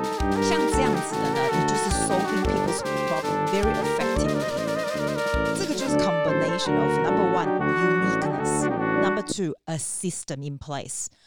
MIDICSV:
0, 0, Header, 1, 7, 480
1, 0, Start_track
1, 0, Tempo, 380228
1, 929, Time_signature, 9, 3, 24, 8
1, 11767, End_track
2, 0, Start_track
2, 0, Title_t, "Flugelhorn"
2, 0, Program_c, 0, 56
2, 0, Note_on_c, 0, 69, 83
2, 230, Note_on_c, 0, 67, 97
2, 249, Note_off_c, 0, 69, 0
2, 461, Note_on_c, 0, 70, 110
2, 480, Note_off_c, 0, 67, 0
2, 886, Note_off_c, 0, 70, 0
2, 894, Note_on_c, 0, 69, 105
2, 1188, Note_on_c, 0, 67, 88
2, 1207, Note_off_c, 0, 69, 0
2, 1394, Note_on_c, 0, 69, 92
2, 1413, Note_off_c, 0, 67, 0
2, 1683, Note_on_c, 0, 70, 102
2, 1701, Note_off_c, 0, 69, 0
2, 1882, Note_on_c, 0, 69, 100
2, 1901, Note_off_c, 0, 70, 0
2, 2384, Note_on_c, 0, 67, 94
2, 2403, Note_off_c, 0, 69, 0
2, 2624, Note_off_c, 0, 67, 0
2, 2632, Note_on_c, 0, 67, 96
2, 2841, Note_on_c, 0, 66, 94
2, 2860, Note_off_c, 0, 67, 0
2, 3069, Note_on_c, 0, 69, 95
2, 3087, Note_off_c, 0, 66, 0
2, 3348, Note_on_c, 0, 70, 87
2, 3367, Note_off_c, 0, 69, 0
2, 3509, Note_on_c, 0, 74, 67
2, 3528, Note_off_c, 0, 70, 0
2, 3557, Note_on_c, 0, 72, 105
2, 3576, Note_off_c, 0, 74, 0
2, 4064, Note_off_c, 0, 72, 0
2, 4071, Note_on_c, 0, 69, 99
2, 4572, Note_on_c, 0, 67, 99
2, 4591, Note_off_c, 0, 69, 0
2, 4826, Note_on_c, 0, 70, 103
2, 4845, Note_off_c, 0, 67, 0
2, 5042, Note_off_c, 0, 70, 0
2, 5048, Note_on_c, 0, 72, 84
2, 5255, Note_on_c, 0, 74, 92
2, 5274, Note_off_c, 0, 72, 0
2, 5360, Note_on_c, 0, 75, 89
2, 5379, Note_off_c, 0, 74, 0
2, 5473, Note_on_c, 0, 74, 88
2, 5492, Note_off_c, 0, 75, 0
2, 5582, Note_on_c, 0, 75, 88
2, 5601, Note_off_c, 0, 74, 0
2, 5680, Note_on_c, 0, 74, 82
2, 5699, Note_off_c, 0, 75, 0
2, 5782, Note_on_c, 0, 75, 82
2, 5801, Note_off_c, 0, 74, 0
2, 5871, Note_on_c, 0, 74, 101
2, 5890, Note_off_c, 0, 75, 0
2, 6010, Note_on_c, 0, 75, 92
2, 6029, Note_off_c, 0, 74, 0
2, 6111, Note_on_c, 0, 74, 98
2, 6130, Note_off_c, 0, 75, 0
2, 6200, Note_on_c, 0, 75, 82
2, 6219, Note_off_c, 0, 74, 0
2, 6291, Note_on_c, 0, 74, 90
2, 6310, Note_off_c, 0, 75, 0
2, 6412, Note_on_c, 0, 75, 75
2, 6431, Note_off_c, 0, 74, 0
2, 6510, Note_on_c, 0, 74, 107
2, 6529, Note_off_c, 0, 75, 0
2, 6979, Note_off_c, 0, 74, 0
2, 7332, Note_on_c, 0, 75, 56
2, 7424, Note_on_c, 0, 74, 125
2, 7443, Note_off_c, 0, 75, 0
2, 7931, Note_on_c, 0, 72, 110
2, 7950, Note_off_c, 0, 74, 0
2, 8195, Note_off_c, 0, 72, 0
2, 8205, Note_on_c, 0, 72, 99
2, 8321, Note_off_c, 0, 72, 0
2, 8321, Note_on_c, 0, 72, 89
2, 8415, Note_on_c, 0, 70, 104
2, 8434, Note_off_c, 0, 72, 0
2, 8924, Note_on_c, 0, 69, 98
2, 8943, Note_off_c, 0, 70, 0
2, 9392, Note_on_c, 0, 67, 91
2, 9411, Note_off_c, 0, 69, 0
2, 9586, Note_off_c, 0, 67, 0
2, 9598, Note_on_c, 0, 66, 113
2, 10370, Note_on_c, 0, 67, 99
2, 10389, Note_off_c, 0, 66, 0
2, 10422, Note_on_c, 0, 69, 79
2, 10441, Note_off_c, 0, 67, 0
2, 10492, Note_on_c, 0, 67, 90
2, 10511, Note_off_c, 0, 69, 0
2, 10592, Note_on_c, 0, 69, 92
2, 10611, Note_off_c, 0, 67, 0
2, 10884, Note_on_c, 0, 66, 97
2, 10903, Note_off_c, 0, 69, 0
2, 10963, Note_off_c, 0, 66, 0
2, 10971, Note_on_c, 0, 67, 83
2, 11106, Note_on_c, 0, 66, 98
2, 11125, Note_off_c, 0, 67, 0
2, 11591, Note_off_c, 0, 66, 0
2, 11767, End_track
3, 0, Start_track
3, 0, Title_t, "Trumpet"
3, 0, Program_c, 1, 56
3, 0, Note_on_c, 1, 63, 77
3, 200, Note_off_c, 1, 63, 0
3, 200, Note_on_c, 1, 63, 76
3, 455, Note_on_c, 1, 67, 84
3, 474, Note_off_c, 1, 63, 0
3, 885, Note_off_c, 1, 67, 0
3, 893, Note_on_c, 1, 66, 82
3, 1186, Note_on_c, 1, 63, 72
3, 1205, Note_off_c, 1, 66, 0
3, 1421, Note_on_c, 1, 66, 70
3, 1440, Note_off_c, 1, 63, 0
3, 1685, Note_on_c, 1, 67, 82
3, 1704, Note_off_c, 1, 66, 0
3, 1887, Note_on_c, 1, 66, 91
3, 1905, Note_off_c, 1, 67, 0
3, 2406, Note_on_c, 1, 62, 72
3, 2425, Note_off_c, 1, 66, 0
3, 2623, Note_off_c, 1, 62, 0
3, 2631, Note_on_c, 1, 63, 77
3, 2868, Note_on_c, 1, 62, 70
3, 2887, Note_off_c, 1, 63, 0
3, 3087, Note_off_c, 1, 62, 0
3, 3087, Note_on_c, 1, 62, 81
3, 3367, Note_on_c, 1, 67, 85
3, 3386, Note_off_c, 1, 62, 0
3, 3523, Note_on_c, 1, 70, 67
3, 3542, Note_off_c, 1, 67, 0
3, 3586, Note_on_c, 1, 67, 87
3, 3605, Note_off_c, 1, 70, 0
3, 4063, Note_off_c, 1, 67, 0
3, 4070, Note_on_c, 1, 62, 75
3, 4586, Note_off_c, 1, 62, 0
3, 4586, Note_on_c, 1, 62, 75
3, 4833, Note_on_c, 1, 67, 83
3, 4852, Note_off_c, 1, 62, 0
3, 5031, Note_off_c, 1, 67, 0
3, 5039, Note_on_c, 1, 69, 75
3, 5257, Note_off_c, 1, 69, 0
3, 5257, Note_on_c, 1, 69, 62
3, 5393, Note_on_c, 1, 72, 61
3, 5412, Note_off_c, 1, 69, 0
3, 5492, Note_on_c, 1, 70, 70
3, 5511, Note_off_c, 1, 72, 0
3, 5591, Note_on_c, 1, 72, 61
3, 5610, Note_off_c, 1, 70, 0
3, 5674, Note_on_c, 1, 70, 64
3, 5693, Note_off_c, 1, 72, 0
3, 5773, Note_on_c, 1, 72, 68
3, 5792, Note_off_c, 1, 70, 0
3, 5906, Note_on_c, 1, 70, 70
3, 5925, Note_off_c, 1, 72, 0
3, 6003, Note_on_c, 1, 72, 73
3, 6022, Note_off_c, 1, 70, 0
3, 6102, Note_on_c, 1, 70, 71
3, 6121, Note_off_c, 1, 72, 0
3, 6181, Note_on_c, 1, 72, 72
3, 6200, Note_off_c, 1, 70, 0
3, 6304, Note_on_c, 1, 70, 79
3, 6323, Note_off_c, 1, 72, 0
3, 6416, Note_on_c, 1, 72, 71
3, 6435, Note_off_c, 1, 70, 0
3, 6508, Note_on_c, 1, 70, 110
3, 6526, Note_off_c, 1, 72, 0
3, 6978, Note_off_c, 1, 70, 0
3, 7310, Note_on_c, 1, 72, 75
3, 7411, Note_on_c, 1, 69, 78
3, 7430, Note_off_c, 1, 72, 0
3, 7915, Note_off_c, 1, 69, 0
3, 7915, Note_on_c, 1, 69, 77
3, 8165, Note_off_c, 1, 69, 0
3, 8172, Note_on_c, 1, 69, 76
3, 8291, Note_off_c, 1, 69, 0
3, 8291, Note_on_c, 1, 69, 67
3, 8397, Note_on_c, 1, 66, 91
3, 8416, Note_off_c, 1, 69, 0
3, 8904, Note_off_c, 1, 66, 0
3, 8904, Note_on_c, 1, 66, 79
3, 9355, Note_on_c, 1, 63, 70
3, 9374, Note_off_c, 1, 66, 0
3, 9567, Note_off_c, 1, 63, 0
3, 9590, Note_on_c, 1, 62, 70
3, 10362, Note_on_c, 1, 63, 74
3, 10381, Note_off_c, 1, 62, 0
3, 10382, Note_on_c, 1, 66, 68
3, 10401, Note_off_c, 1, 63, 0
3, 10476, Note_on_c, 1, 63, 65
3, 10495, Note_off_c, 1, 66, 0
3, 10594, Note_on_c, 1, 66, 88
3, 10613, Note_off_c, 1, 63, 0
3, 10856, Note_on_c, 1, 62, 82
3, 10875, Note_off_c, 1, 66, 0
3, 10978, Note_off_c, 1, 62, 0
3, 10986, Note_on_c, 1, 63, 64
3, 11077, Note_on_c, 1, 62, 71
3, 11096, Note_off_c, 1, 63, 0
3, 11577, Note_off_c, 1, 62, 0
3, 11767, End_track
4, 0, Start_track
4, 0, Title_t, "Euphonium"
4, 0, Program_c, 2, 58
4, 696, Note_on_c, 2, 63, 63
4, 896, Note_off_c, 2, 63, 0
4, 2882, Note_on_c, 2, 62, 50
4, 3077, Note_off_c, 2, 62, 0
4, 5035, Note_on_c, 2, 58, 59
4, 5232, Note_off_c, 2, 58, 0
4, 7194, Note_on_c, 2, 57, 51
4, 7280, Note_off_c, 2, 57, 0
4, 7400, Note_on_c, 2, 62, 64
4, 7601, Note_off_c, 2, 62, 0
4, 7897, Note_on_c, 2, 62, 57
4, 8097, Note_off_c, 2, 62, 0
4, 8402, Note_on_c, 2, 62, 58
4, 8600, Note_off_c, 2, 62, 0
4, 8888, Note_on_c, 2, 62, 67
4, 9074, Note_off_c, 2, 62, 0
4, 9359, Note_on_c, 2, 62, 63
4, 9553, Note_off_c, 2, 62, 0
4, 9841, Note_on_c, 2, 62, 68
4, 10039, Note_off_c, 2, 62, 0
4, 10337, Note_on_c, 2, 62, 56
4, 10535, Note_off_c, 2, 62, 0
4, 10850, Note_on_c, 2, 62, 67
4, 11034, Note_off_c, 2, 62, 0
4, 11307, Note_on_c, 2, 62, 81
4, 11474, Note_off_c, 2, 62, 0
4, 11726, Note_on_c, 2, 63, 72
4, 11767, Note_off_c, 2, 63, 0
4, 11767, End_track
5, 0, Start_track
5, 0, Title_t, "Trombone"
5, 0, Program_c, 3, 57
5, 723, Note_on_c, 3, 55, 67
5, 918, Note_off_c, 3, 55, 0
5, 2900, Note_on_c, 3, 54, 67
5, 3092, Note_off_c, 3, 54, 0
5, 5055, Note_on_c, 3, 55, 66
5, 5248, Note_off_c, 3, 55, 0
5, 7213, Note_on_c, 3, 54, 65
5, 7296, Note_off_c, 3, 54, 0
5, 7431, Note_on_c, 3, 54, 56
5, 7625, Note_off_c, 3, 54, 0
5, 7932, Note_on_c, 3, 54, 57
5, 8125, Note_off_c, 3, 54, 0
5, 8420, Note_on_c, 3, 54, 68
5, 8614, Note_off_c, 3, 54, 0
5, 8915, Note_on_c, 3, 54, 62
5, 9095, Note_off_c, 3, 54, 0
5, 9371, Note_on_c, 3, 54, 81
5, 9562, Note_off_c, 3, 54, 0
5, 9854, Note_on_c, 3, 54, 76
5, 10049, Note_off_c, 3, 54, 0
5, 10342, Note_on_c, 3, 54, 59
5, 10538, Note_off_c, 3, 54, 0
5, 10842, Note_on_c, 3, 54, 55
5, 11027, Note_off_c, 3, 54, 0
5, 11300, Note_on_c, 3, 54, 68
5, 11469, Note_off_c, 3, 54, 0
5, 11767, End_track
6, 0, Start_track
6, 0, Title_t, "Tuba"
6, 0, Program_c, 4, 58
6, 271, Note_on_c, 4, 43, 94
6, 639, Note_off_c, 4, 43, 0
6, 924, Note_on_c, 4, 38, 106
6, 1200, Note_off_c, 4, 38, 0
6, 1424, Note_on_c, 4, 33, 83
6, 1698, Note_off_c, 4, 33, 0
6, 1913, Note_on_c, 4, 38, 92
6, 2190, Note_off_c, 4, 38, 0
6, 2416, Note_on_c, 4, 33, 82
6, 2789, Note_off_c, 4, 33, 0
6, 3094, Note_on_c, 4, 31, 118
6, 3367, Note_off_c, 4, 31, 0
6, 3594, Note_on_c, 4, 38, 82
6, 3866, Note_off_c, 4, 38, 0
6, 4087, Note_on_c, 4, 31, 78
6, 4360, Note_off_c, 4, 31, 0
6, 4586, Note_on_c, 4, 38, 80
6, 4956, Note_off_c, 4, 38, 0
6, 5248, Note_on_c, 4, 38, 111
6, 5523, Note_off_c, 4, 38, 0
6, 5751, Note_on_c, 4, 33, 72
6, 6024, Note_off_c, 4, 33, 0
6, 6237, Note_on_c, 4, 38, 73
6, 6512, Note_off_c, 4, 38, 0
6, 6730, Note_on_c, 4, 33, 80
6, 7104, Note_off_c, 4, 33, 0
6, 7413, Note_on_c, 4, 38, 102
6, 7565, Note_off_c, 4, 38, 0
6, 7904, Note_on_c, 4, 33, 72
6, 8177, Note_off_c, 4, 33, 0
6, 8409, Note_on_c, 4, 38, 92
6, 8899, Note_on_c, 4, 33, 82
6, 8918, Note_off_c, 4, 38, 0
6, 9268, Note_off_c, 4, 33, 0
6, 9577, Note_on_c, 4, 38, 107
6, 9725, Note_off_c, 4, 38, 0
6, 10075, Note_on_c, 4, 33, 95
6, 10343, Note_off_c, 4, 33, 0
6, 10566, Note_on_c, 4, 38, 85
6, 11048, Note_on_c, 4, 33, 94
6, 11067, Note_off_c, 4, 38, 0
6, 11418, Note_off_c, 4, 33, 0
6, 11767, End_track
7, 0, Start_track
7, 0, Title_t, "Drums"
7, 38, Note_on_c, 9, 38, 27
7, 148, Note_off_c, 9, 38, 0
7, 148, Note_on_c, 9, 38, 29
7, 255, Note_on_c, 9, 36, 81
7, 274, Note_off_c, 9, 38, 0
7, 381, Note_off_c, 9, 36, 0
7, 387, Note_on_c, 9, 38, 28
7, 513, Note_off_c, 9, 38, 0
7, 515, Note_on_c, 9, 38, 32
7, 627, Note_off_c, 9, 38, 0
7, 627, Note_on_c, 9, 38, 30
7, 736, Note_off_c, 9, 38, 0
7, 736, Note_on_c, 9, 38, 29
7, 840, Note_off_c, 9, 38, 0
7, 840, Note_on_c, 9, 38, 31
7, 930, Note_on_c, 9, 36, 86
7, 967, Note_off_c, 9, 38, 0
7, 1056, Note_off_c, 9, 36, 0
7, 1070, Note_on_c, 9, 38, 35
7, 1196, Note_off_c, 9, 38, 0
7, 1206, Note_on_c, 9, 38, 25
7, 1332, Note_off_c, 9, 38, 0
7, 1418, Note_on_c, 9, 38, 33
7, 1544, Note_off_c, 9, 38, 0
7, 1562, Note_on_c, 9, 38, 30
7, 1688, Note_off_c, 9, 38, 0
7, 1696, Note_on_c, 9, 38, 32
7, 1801, Note_off_c, 9, 38, 0
7, 1801, Note_on_c, 9, 38, 29
7, 1916, Note_off_c, 9, 38, 0
7, 1916, Note_on_c, 9, 38, 35
7, 2042, Note_off_c, 9, 38, 0
7, 2190, Note_on_c, 9, 38, 29
7, 2295, Note_off_c, 9, 38, 0
7, 2295, Note_on_c, 9, 38, 34
7, 2412, Note_on_c, 9, 36, 107
7, 2422, Note_off_c, 9, 38, 0
7, 2530, Note_on_c, 9, 38, 27
7, 2538, Note_off_c, 9, 36, 0
7, 2654, Note_off_c, 9, 38, 0
7, 2654, Note_on_c, 9, 38, 32
7, 2758, Note_off_c, 9, 38, 0
7, 2758, Note_on_c, 9, 38, 26
7, 2864, Note_off_c, 9, 38, 0
7, 2864, Note_on_c, 9, 38, 28
7, 2973, Note_off_c, 9, 38, 0
7, 2973, Note_on_c, 9, 38, 32
7, 3090, Note_on_c, 9, 36, 91
7, 3100, Note_off_c, 9, 38, 0
7, 3216, Note_off_c, 9, 36, 0
7, 3227, Note_on_c, 9, 38, 33
7, 3353, Note_off_c, 9, 38, 0
7, 3368, Note_on_c, 9, 38, 31
7, 3494, Note_off_c, 9, 38, 0
7, 3592, Note_on_c, 9, 38, 34
7, 3718, Note_off_c, 9, 38, 0
7, 3731, Note_on_c, 9, 38, 28
7, 3857, Note_off_c, 9, 38, 0
7, 3864, Note_on_c, 9, 38, 31
7, 3978, Note_off_c, 9, 38, 0
7, 3978, Note_on_c, 9, 38, 31
7, 4085, Note_off_c, 9, 38, 0
7, 4085, Note_on_c, 9, 38, 27
7, 4211, Note_off_c, 9, 38, 0
7, 4367, Note_on_c, 9, 38, 32
7, 4466, Note_off_c, 9, 38, 0
7, 4466, Note_on_c, 9, 38, 34
7, 4585, Note_on_c, 9, 36, 89
7, 4592, Note_off_c, 9, 38, 0
7, 4711, Note_off_c, 9, 36, 0
7, 4713, Note_on_c, 9, 38, 28
7, 4839, Note_off_c, 9, 38, 0
7, 4844, Note_on_c, 9, 38, 35
7, 4970, Note_off_c, 9, 38, 0
7, 5043, Note_on_c, 9, 38, 27
7, 5151, Note_off_c, 9, 38, 0
7, 5151, Note_on_c, 9, 38, 25
7, 5257, Note_on_c, 9, 36, 69
7, 5277, Note_off_c, 9, 38, 0
7, 5384, Note_off_c, 9, 36, 0
7, 5397, Note_on_c, 9, 38, 28
7, 5524, Note_off_c, 9, 38, 0
7, 5539, Note_on_c, 9, 38, 26
7, 5645, Note_off_c, 9, 38, 0
7, 5645, Note_on_c, 9, 38, 35
7, 5758, Note_off_c, 9, 38, 0
7, 5758, Note_on_c, 9, 38, 29
7, 5884, Note_off_c, 9, 38, 0
7, 5893, Note_on_c, 9, 38, 24
7, 6019, Note_off_c, 9, 38, 0
7, 6031, Note_on_c, 9, 38, 27
7, 6142, Note_off_c, 9, 38, 0
7, 6142, Note_on_c, 9, 38, 26
7, 6256, Note_off_c, 9, 38, 0
7, 6256, Note_on_c, 9, 38, 25
7, 6382, Note_off_c, 9, 38, 0
7, 6389, Note_on_c, 9, 38, 28
7, 6515, Note_off_c, 9, 38, 0
7, 6527, Note_on_c, 9, 38, 25
7, 6637, Note_off_c, 9, 38, 0
7, 6637, Note_on_c, 9, 38, 32
7, 6740, Note_on_c, 9, 36, 89
7, 6763, Note_off_c, 9, 38, 0
7, 6867, Note_off_c, 9, 36, 0
7, 6871, Note_on_c, 9, 38, 28
7, 6994, Note_off_c, 9, 38, 0
7, 6994, Note_on_c, 9, 38, 29
7, 7095, Note_off_c, 9, 38, 0
7, 7095, Note_on_c, 9, 38, 24
7, 7200, Note_off_c, 9, 38, 0
7, 7200, Note_on_c, 9, 38, 27
7, 7303, Note_off_c, 9, 38, 0
7, 7303, Note_on_c, 9, 38, 30
7, 7429, Note_off_c, 9, 38, 0
7, 11767, End_track
0, 0, End_of_file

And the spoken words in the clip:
像这样子的呢，你就是 solving people's problem very effectively。这个就是 combination of number one uniqueness。Number two, a system in place.